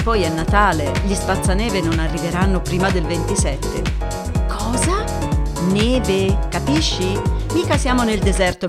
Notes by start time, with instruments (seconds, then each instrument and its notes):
Already playing: ambient pad G#5
0.00 kick, snare, closed hi-hat, shaker
0.14 analog synth bass F#1, grand piano F#3 E4 A#4 D#5 G#5, closed hi-hat
0.24 closed hi-hat, open hi-hat, shaker
0.38 analog synth bass E1, closed hi-hat, shaker
0.48 grand piano F#3 E4 A#4 D#5 G#5, kick, closed hi-hat, shaker
0.62 closed hi-hat
0.72 analog synth bass F#1, closed hi-hat, open hi-hat, shaker
0.86 grand piano F#3 E4 A#4 D#5 A#5, closed hi-hat, shaker
0.96 kick, snare, clap, closed hi-hat, shaker
1.10 analog synth bass E1, grand piano F#3 E4 A#4 D#5 G#5, closed hi-hat
1.21 closed hi-hat, open hi-hat, shaker
1.35 grand piano D3 D4 A4 C#5 A5, closed hi-hat, shaker
1.45 analog synth bass D2, kick, closed hi-hat, shaker
1.59 open hi-hat
1.69 grand piano D3 D4 A4 C#5 B5, closed hi-hat, open hi-hat, shaker
1.83 analog synth bass A1, snare, closed hi-hat, shaker
1.93 kick, snare, clap, closed hi-hat, shaker
2.07 analog synth bass D2, grand piano D3 D4 A4 C#5 F#5, closed hi-hat
2.17 closed hi-hat, open hi-hat, shaker
2.31 analog synth bass D2, closed hi-hat, shaker
2.42 grand piano C#3 E4 B4 C#5 G#5, kick, closed hi-hat, shaker
2.56 closed hi-hat
2.65 analog synth bass C#2, closed hi-hat, open hi-hat, shaker
2.76 ambient pad G#5, snare
2.80 grand piano C#3 E4 B4 C#5 A#5, closed hi-hat, shaker
2.89 kick, snare, clap, closed hi-hat, shaker
3.04 analog synth bass G#1, grand piano G#3 F#4 A#4 B4 G#5, closed hi-hat
3.14 closed hi-hat, open hi-hat, shaker
3.28 grand piano G#3 F#4 A#4 B4 A#5, closed hi-hat, shaker
3.38 analog synth bass G#1, kick, closed hi-hat, shaker
3.52 snare, closed hi-hat
3.62 grand piano G#3 F#4 A#4 B4 B5, closed hi-hat, open hi-hat, shaker
3.77 analog synth bass G#1, closed hi-hat, shaker
3.86 kick, snare, clap, closed hi-hat, shaker
4.01 analog synth bass F#1, grand piano F#3 E4 A#4 D#5 G#5, closed hi-hat
4.11 closed hi-hat, open hi-hat, shaker
4.25 analog synth bass E1, closed hi-hat, shaker
4.35 grand piano F#3 E4 A#4 D#5 G#5, kick, closed hi-hat, shaker
4.49 closed hi-hat
4.59 analog synth bass F#1, closed hi-hat, open hi-hat, shaker
4.73 grand piano F#3 E4 A#4 D#5 A#5, closed hi-hat, shaker
4.83 kick, snare, clap, closed hi-hat, shaker
4.97 analog synth bass E1, grand piano F#3 E4 A#4 D#5 G#5, closed hi-hat
5.07 closed hi-hat, open hi-hat, shaker
5.22 grand piano D3 D4 A4 C#5 A5, closed hi-hat, shaker
5.32 analog synth bass D2, kick, closed hi-hat, shaker
5.46 open hi-hat
5.56 grand piano D3 D4 A4 C#5 B5, closed hi-hat, open hi-hat, shaker
5.69 analog synth bass D2, snare, closed hi-hat, shaker
5.80 kick, snare, clap, closed hi-hat, shaker
5.94 analog synth bass D2, grand piano D3 D4 A4 C#5 F#5, closed hi-hat
6.04 closed hi-hat, open hi-hat, shaker
6.18 analog synth bass A1, closed hi-hat, shaker
6.29 grand piano C#3 E4 B4 C#5 G#5, kick, closed hi-hat, shaker
6.43 closed hi-hat
6.52 analog synth bass C#2, closed hi-hat, open hi-hat, shaker
6.63 ambient pad G#5
6.67 grand piano C#3 E4 B4 C#5 A#5, snare, closed hi-hat, shaker
6.76 kick, snare, clap, closed hi-hat, shaker
6.91 analog synth bass G#1, grand piano G#3 F#4 A#4 B4 G#5, closed hi-hat
7.01 closed hi-hat, open hi-hat, shaker
7.15 grand piano G#3 F#4 A#4 B4 A#5, closed hi-hat, shaker
7.26 analog synth bass G#1, kick, closed hi-hat, shaker
7.39 snare, closed hi-hat
7.50 grand piano G#3 F#4 A#4 B4 B5, closed hi-hat, open hi-hat, shaker
7.64 analog synth bass G#1, closed hi-hat, shaker
7.73 kick, snare, clap, closed hi-hat, shaker
7.88 analog synth bass F#1, grand piano F#3 E4 A#4 D#5 G#5, closed hi-hat
7.98 closed hi-hat, open hi-hat, shaker
8.12 analog synth bass E1, closed hi-hat, shaker
8.22 grand piano F#3 E4 A#4 D#5 G#5, kick, closed hi-hat, shaker
8.36 clap, closed hi-hat
8.46 analog synth bass F#1, closed hi-hat, open hi-hat, shaker